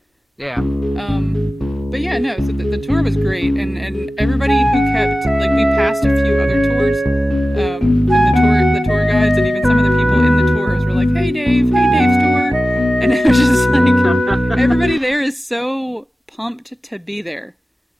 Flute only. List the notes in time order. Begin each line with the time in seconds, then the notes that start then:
4.47 G#5
4.74 F#5
5.27 E5
6.04 C#5
8.10 G#5
8.34 F#5
8.87 D#5
9.64 B4
11.73 G#5
12.00 F#5
12.52 D#5
13.30 B4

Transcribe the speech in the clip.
Yeah, Um, but yeah, no. So the, the tour was great, and and everybody who kept like we passed a few other tours. Um, and the tour, the tour guides, and even some of the people in the tours were like, "Hey, Dave! Hey, Dave's tour!" And it was just like everybody there is so pumped to be there.